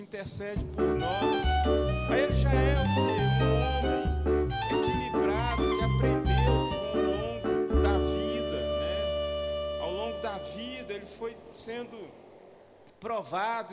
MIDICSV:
0, 0, Header, 1, 4, 480
1, 0, Start_track
1, 0, Tempo, 437637
1, 624, Time_signature, 2, 2, 24, 8
1, 7347, Tempo, 488998
1, 7827, Tempo, 540054
1, 8307, Tempo, 567108
1, 12478, End_track
2, 0, Start_track
2, 0, Title_t, "Violin"
2, 0, Program_c, 0, 40
2, 1095, Note_on_c, 0, 78, 83
2, 1222, Note_on_c, 0, 79, 86
2, 1239, Note_off_c, 0, 78, 0
2, 1334, Note_on_c, 0, 81, 88
2, 1351, Note_off_c, 0, 79, 0
2, 1454, Note_on_c, 0, 79, 80
2, 1471, Note_off_c, 0, 81, 0
2, 1578, Note_off_c, 0, 79, 0
2, 1588, Note_on_c, 0, 78, 99
2, 1808, Note_off_c, 0, 78, 0
2, 1822, Note_on_c, 0, 74, 73
2, 2068, Note_on_c, 0, 75, 73
2, 2084, Note_off_c, 0, 74, 0
2, 2317, Note_on_c, 0, 74, 70
2, 2334, Note_off_c, 0, 75, 0
2, 2548, Note_off_c, 0, 74, 0
2, 3030, Note_on_c, 0, 79, 82
2, 3136, Note_off_c, 0, 79, 0
2, 3152, Note_on_c, 0, 81, 100
2, 3265, Note_on_c, 0, 82, 89
2, 3282, Note_off_c, 0, 81, 0
2, 3389, Note_on_c, 0, 81, 84
2, 3405, Note_off_c, 0, 82, 0
2, 3492, Note_on_c, 0, 79, 92
2, 3509, Note_off_c, 0, 81, 0
2, 3730, Note_on_c, 0, 75, 76
2, 3746, Note_off_c, 0, 79, 0
2, 3965, Note_on_c, 0, 79, 83
2, 3981, Note_off_c, 0, 75, 0
2, 4206, Note_off_c, 0, 79, 0
2, 4212, Note_on_c, 0, 78, 62
2, 4436, Note_off_c, 0, 78, 0
2, 4943, Note_on_c, 0, 79, 76
2, 5068, Note_on_c, 0, 81, 89
2, 5085, Note_off_c, 0, 79, 0
2, 5198, Note_on_c, 0, 82, 80
2, 5215, Note_off_c, 0, 81, 0
2, 5304, Note_off_c, 0, 82, 0
2, 5314, Note_on_c, 0, 81, 78
2, 5525, Note_off_c, 0, 81, 0
2, 5865, Note_on_c, 0, 84, 62
2, 5919, Note_on_c, 0, 82, 93
2, 5936, Note_off_c, 0, 84, 0
2, 6042, Note_on_c, 0, 84, 86
2, 6059, Note_off_c, 0, 82, 0
2, 6137, Note_off_c, 0, 84, 0
2, 6144, Note_on_c, 0, 86, 83
2, 6276, Note_on_c, 0, 84, 75
2, 6293, Note_off_c, 0, 86, 0
2, 6498, Note_off_c, 0, 84, 0
2, 6870, Note_on_c, 0, 79, 79
2, 6995, Note_on_c, 0, 81, 86
2, 7011, Note_off_c, 0, 79, 0
2, 7102, Note_on_c, 0, 82, 78
2, 7118, Note_off_c, 0, 81, 0
2, 7363, Note_on_c, 0, 74, 68
2, 7378, Note_off_c, 0, 82, 0
2, 8067, Note_off_c, 0, 74, 0
2, 8307, Note_on_c, 0, 74, 81
2, 10875, Note_off_c, 0, 74, 0
2, 12478, End_track
3, 0, Start_track
3, 0, Title_t, "Upright piano"
3, 0, Program_c, 1, 0
3, 856, Note_on_c, 1, 57, 75
3, 861, Note_on_c, 1, 62, 71
3, 870, Note_on_c, 1, 66, 80
3, 979, Note_off_c, 1, 57, 0
3, 982, Note_off_c, 1, 62, 0
3, 986, Note_off_c, 1, 66, 0
3, 1328, Note_on_c, 1, 57, 63
3, 1331, Note_on_c, 1, 62, 59
3, 1341, Note_on_c, 1, 66, 64
3, 1455, Note_off_c, 1, 57, 0
3, 1456, Note_off_c, 1, 62, 0
3, 1461, Note_off_c, 1, 66, 0
3, 1811, Note_on_c, 1, 57, 67
3, 1817, Note_on_c, 1, 62, 56
3, 1831, Note_on_c, 1, 66, 65
3, 1936, Note_off_c, 1, 57, 0
3, 1939, Note_off_c, 1, 62, 0
3, 1946, Note_off_c, 1, 66, 0
3, 2285, Note_on_c, 1, 57, 59
3, 2288, Note_on_c, 1, 62, 56
3, 2305, Note_on_c, 1, 66, 65
3, 2412, Note_off_c, 1, 57, 0
3, 2414, Note_off_c, 1, 62, 0
3, 2422, Note_off_c, 1, 66, 0
3, 2762, Note_on_c, 1, 60, 77
3, 2772, Note_on_c, 1, 63, 66
3, 2776, Note_on_c, 1, 67, 87
3, 2891, Note_off_c, 1, 60, 0
3, 2895, Note_off_c, 1, 63, 0
3, 2897, Note_off_c, 1, 67, 0
3, 3242, Note_on_c, 1, 60, 59
3, 3253, Note_on_c, 1, 63, 56
3, 3256, Note_on_c, 1, 67, 65
3, 3370, Note_off_c, 1, 60, 0
3, 3375, Note_off_c, 1, 63, 0
3, 3377, Note_off_c, 1, 67, 0
3, 3734, Note_on_c, 1, 60, 56
3, 3734, Note_on_c, 1, 63, 55
3, 3738, Note_on_c, 1, 69, 71
3, 3855, Note_off_c, 1, 60, 0
3, 3855, Note_off_c, 1, 63, 0
3, 3857, Note_off_c, 1, 69, 0
3, 4193, Note_on_c, 1, 60, 53
3, 4204, Note_on_c, 1, 63, 49
3, 4207, Note_on_c, 1, 67, 65
3, 4324, Note_off_c, 1, 60, 0
3, 4329, Note_off_c, 1, 63, 0
3, 4331, Note_off_c, 1, 67, 0
3, 4670, Note_on_c, 1, 57, 72
3, 4674, Note_on_c, 1, 62, 61
3, 4683, Note_on_c, 1, 66, 83
3, 4801, Note_off_c, 1, 57, 0
3, 4804, Note_off_c, 1, 62, 0
3, 4808, Note_off_c, 1, 66, 0
3, 5164, Note_on_c, 1, 57, 59
3, 5170, Note_on_c, 1, 62, 52
3, 5186, Note_on_c, 1, 66, 68
3, 5287, Note_off_c, 1, 57, 0
3, 5290, Note_off_c, 1, 62, 0
3, 5298, Note_off_c, 1, 66, 0
3, 5633, Note_on_c, 1, 57, 75
3, 5637, Note_on_c, 1, 62, 66
3, 5652, Note_on_c, 1, 66, 80
3, 5760, Note_off_c, 1, 57, 0
3, 5762, Note_off_c, 1, 62, 0
3, 5769, Note_off_c, 1, 66, 0
3, 6116, Note_on_c, 1, 57, 65
3, 6127, Note_on_c, 1, 62, 52
3, 6135, Note_on_c, 1, 66, 67
3, 6239, Note_off_c, 1, 57, 0
3, 6245, Note_off_c, 1, 62, 0
3, 6249, Note_off_c, 1, 66, 0
3, 6603, Note_on_c, 1, 60, 69
3, 6612, Note_on_c, 1, 63, 74
3, 6614, Note_on_c, 1, 67, 85
3, 6723, Note_off_c, 1, 60, 0
3, 6727, Note_off_c, 1, 63, 0
3, 6729, Note_off_c, 1, 67, 0
3, 7088, Note_on_c, 1, 60, 58
3, 7090, Note_on_c, 1, 63, 52
3, 7100, Note_on_c, 1, 67, 63
3, 7215, Note_off_c, 1, 60, 0
3, 7217, Note_off_c, 1, 63, 0
3, 7221, Note_off_c, 1, 67, 0
3, 7580, Note_on_c, 1, 57, 61
3, 7587, Note_on_c, 1, 62, 58
3, 7596, Note_on_c, 1, 66, 69
3, 7702, Note_off_c, 1, 57, 0
3, 7705, Note_off_c, 1, 62, 0
3, 7709, Note_off_c, 1, 66, 0
3, 8051, Note_on_c, 1, 57, 68
3, 8055, Note_on_c, 1, 62, 60
3, 8064, Note_on_c, 1, 66, 77
3, 8177, Note_off_c, 1, 57, 0
3, 8179, Note_off_c, 1, 62, 0
3, 8183, Note_off_c, 1, 66, 0
3, 8283, Note_on_c, 1, 57, 65
3, 8310, Note_on_c, 1, 62, 61
3, 8335, Note_on_c, 1, 66, 67
3, 11456, Note_off_c, 1, 57, 0
3, 11469, Note_off_c, 1, 62, 0
3, 11481, Note_off_c, 1, 66, 0
3, 12478, End_track
4, 0, Start_track
4, 0, Title_t, "Upright bass"
4, 0, Program_c, 2, 32
4, 615, Note_on_c, 2, 38, 88
4, 1085, Note_off_c, 2, 38, 0
4, 1085, Note_on_c, 2, 33, 77
4, 1377, Note_off_c, 2, 33, 0
4, 1573, Note_on_c, 2, 38, 78
4, 2042, Note_off_c, 2, 38, 0
4, 2042, Note_on_c, 2, 35, 81
4, 2335, Note_off_c, 2, 35, 0
4, 2518, Note_on_c, 2, 36, 79
4, 3006, Note_on_c, 2, 43, 77
4, 3023, Note_off_c, 2, 36, 0
4, 3297, Note_off_c, 2, 43, 0
4, 3487, Note_on_c, 2, 36, 82
4, 3954, Note_off_c, 2, 36, 0
4, 3954, Note_on_c, 2, 37, 76
4, 4248, Note_off_c, 2, 37, 0
4, 4442, Note_on_c, 2, 38, 80
4, 4924, Note_off_c, 2, 38, 0
4, 4924, Note_on_c, 2, 33, 81
4, 5213, Note_off_c, 2, 33, 0
4, 5414, Note_on_c, 2, 38, 79
4, 5897, Note_off_c, 2, 38, 0
4, 5897, Note_on_c, 2, 35, 89
4, 6179, Note_off_c, 2, 35, 0
4, 6372, Note_on_c, 2, 36, 75
4, 6658, Note_off_c, 2, 36, 0
4, 6850, Note_on_c, 2, 36, 82
4, 7149, Note_off_c, 2, 36, 0
4, 7353, Note_on_c, 2, 38, 75
4, 7834, Note_off_c, 2, 38, 0
4, 7834, Note_on_c, 2, 33, 77
4, 8120, Note_off_c, 2, 33, 0
4, 8309, Note_on_c, 2, 38, 83
4, 11468, Note_off_c, 2, 38, 0
4, 12478, End_track
0, 0, End_of_file